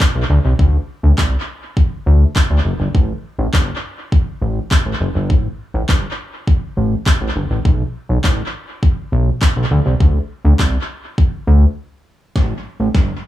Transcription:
0.00 kick, clap
0.15 B1
0.30 D2
0.45 C2
0.59 D2, kick
1.03 D2
1.18 C2, kick, clap
1.77 kick
2.06 D2
2.36 kick, clap
2.50 D2
2.65 F#1
2.80 G1
2.95 A1, kick
3.39 A1
3.54 G1, kick, clap
4.12 kick
4.42 A1
4.71 kick, clap
4.86 A1
5.00 F#1
5.15 G1
5.30 A1, kick
5.74 A1
5.89 G1, kick, clap
6.47 kick
6.77 A1
7.06 kick, clap
7.21 A1
7.36 G1
7.51 A1
7.65 B1, kick
8.09 B1
8.24 A1, kick, clap
8.83 kick
9.12 B1
9.42 kick, clap
9.56 B1
9.71 D2
9.86 C2
10.00 D2, kick
10.45 D2
10.59 C2, kick, clap
11.18 kick
11.47 D2
12.36 A1, kick, snare
12.80 A1
12.94 G1, kick, snare

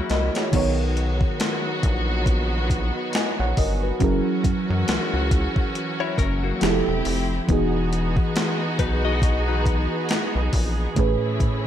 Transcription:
Already playing: E3 G#3 A#3 C#4 E4 F#4 G#4 C#5
0.10 C2 A#4 D#5, snare, closed hi-hat
0.35 G#4 C#5, snare, closed hi-hat
0.52 B1 D#3 F#3 B3 D#4 F#4 A#4, kick, closed hi-hat, crash
0.56 C#5
0.97 closed hi-hat
1.21 kick
1.40 snare, closed hi-hat
1.83 A#1, kick, closed hi-hat
2.26 kick, closed hi-hat
2.70 kick, closed hi-hat
3.13 D#5 G#5, snare, closed hi-hat
3.40 A#1 C#5 F#5
3.57 G1 A#4 D#5, kick, open hi-hat
3.83 F#4 B4
4.00 F#1 E3 F#3 C#4 E4 F#4 G#4, kick, closed hi-hat
4.04 A#4
4.44 F#2, kick, closed hi-hat
4.70 F#2
4.88 C#2, snare, closed hi-hat
5.14 C#2
5.31 kick, closed hi-hat
5.56 kick
5.75 closed hi-hat
6.00 E4 C#5
6.18 F#1 C#4 A#4, kick, closed hi-hat
6.44 A#3 F#4
6.61 F1 F3 A3 C4 E4 G4 G#4, snare, closed hi-hat
6.70 A4
6.88 E1
7.05 F1, open hi-hat
7.47 E1 E3 B3 D#4 F#4 G#4, kick, closed hi-hat
7.52 G#4
7.93 closed hi-hat
8.17 kick
8.36 snare, closed hi-hat
8.79 B1 D#4 B4, kick, closed hi-hat
9.05 F#4 D#5
9.22 kick, closed hi-hat
9.48 D#4 B4
9.66 kick, closed hi-hat
10.09 snare, closed hi-hat
10.35 B1
10.53 A#1, kick, open hi-hat
10.95 A1 A2 E3 A3 C#4 E4 G#4, kick, closed hi-hat
11.00 B4
11.40 A2, kick, closed hi-hat

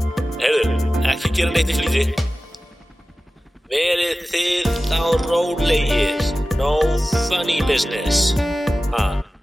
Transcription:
Already playing: A4 D5 F5 C6
0.01 shaker
0.17 D3 A3 C4 F4, kick, cross-stick, shaker
0.32 shaker
0.63 D2 D3 A3 C4 F4, shaker
0.79 shaker
0.94 D3 A3 C4 F4, shaker
1.25 D2, kick, cross-stick, shaker
1.41 D3 A3 C4 F4, shaker
1.56 C2, kick, cross-stick, shaker
1.72 D3 A3 C4 F4
1.86 D2, cross-stick, shaker
2.03 shaker
2.18 kick, snare
4.65 G1 D3 G3 A#3 F4 G4 D5 F5 A#5, kick, crash, shaker
4.96 shaker
5.12 G1 D3 G3 A#3 C4 F4, kick, cross-stick, shaker
5.27 shaker
5.58 F1 D3 G3 A#3 D4 F4, shaker
5.74 shaker
5.89 D4, shaker
6.19 G1 D3 G3 A#3 F4, kick, cross-stick, shaker
6.36 shaker
6.51 F1, kick, cross-stick, shaker
6.81 G1 F4, cross-stick, shaker
6.98 shaker
7.12 D3 G3 A#3 F4, kick, shaker
7.43 shaker
7.59 G1 D3 G3 A#3 C4 F4, kick, cross-stick, shaker
7.75 shaker
8.05 A#1 D3 G3 A#3 D4 F4, shaker
8.22 shaker
8.36 D4, kick, shaker
8.67 G1 D3 G3 A#3 F4, kick, cross-stick, shaker
8.83 shaker
8.98 G1, kick, shaker

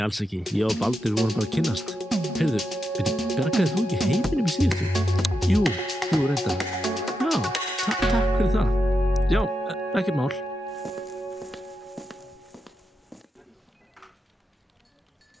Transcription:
0.46 F#4, closed hi-hat, shekere
0.59 F#4
0.69 G#5, open hi-hat, high conga, shekere
0.82 F#4, closed hi-hat, shekere
0.93 F#4, closed hi-hat, shekere
1.04 C#5, closed hi-hat
1.17 A3 F#4 C#5, open hi-hat, shekere
1.29 F#4, closed hi-hat, shekere
1.41 closed hi-hat, shekere
1.53 F#4, closed hi-hat, high conga
1.64 F#4, open hi-hat, shekere
1.77 closed hi-hat, shekere
1.88 F#4, closed hi-hat, shekere
2.01 F#4, closed hi-hat
2.11 mid tom, open hi-hat, shekere
2.24 F#4, closed hi-hat, shekere
2.35 F#4, closed hi-hat, high conga, shekere
2.48 closed hi-hat
2.59 F#4, open hi-hat, shekere
2.71 F#4, closed hi-hat, shekere
2.83 closed hi-hat, shekere
2.95 F#4, closed hi-hat
3.06 A3 F#4 C#5, open hi-hat, shekere
3.19 closed hi-hat, high conga, shekere
3.30 F#4, closed hi-hat, shekere
3.42 F#4, closed hi-hat
3.53 mid tom, open hi-hat, shekere
3.66 F#4, closed hi-hat, shekere
3.77 F#4, closed hi-hat, shekere
3.90 closed hi-hat
4.00 F#4, mid tom, open hi-hat, high conga, shekere
4.13 F#4, closed hi-hat, shekere
4.24 F#1 F#4, kick, closed hi-hat, shekere
4.37 F#4
4.48 open hi-hat, shekere
4.60 F#2 F#4, closed hi-hat, shekere
4.71 F#4, finger snap, kick, closed hi-hat, shekere
4.95 A3 F#4 C#5, open hi-hat, shekere
5.08 F#4, closed hi-hat, shekere
5.18 kick, closed hi-hat, shekere
5.31 F#1 F#4
5.42 F#2 F#4, open hi-hat, shekere
5.55 E1, closed hi-hat, shekere
5.65 F#4, finger snap, kick, closed hi-hat, shekere
5.78 F#4
5.89 open hi-hat, shekere
6.02 F#4, finger snap, closed hi-hat, shekere
6.13 F#1 F#4, kick, closed hi-hat, shekere
6.37 F#4, open hi-hat, shekere
6.49 F#2 F#4, closed hi-hat, shekere
6.60 finger snap, kick, closed hi-hat, shekere
6.73 F#4, closed hi-hat
6.84 A3 F#4 C#5, open hi-hat, shekere
6.97 closed hi-hat, shekere
7.07 E1 F#4, kick, closed hi-hat, shekere
7.20 F#4, closed hi-hat
7.31 open hi-hat, shekere
7.44 F#4, closed hi-hat, shekere
7.55 F#4, finger snap, kick, closed hi-hat, shekere
7.68 A1, closed hi-hat
7.78 F#4, open hi-hat, shekere
7.91 F#1 F#4, finger snap, closed hi-hat, shekere
8.02 F#1 A3 F#4 C#5, snare
8.10 C#5
8.17 G#5

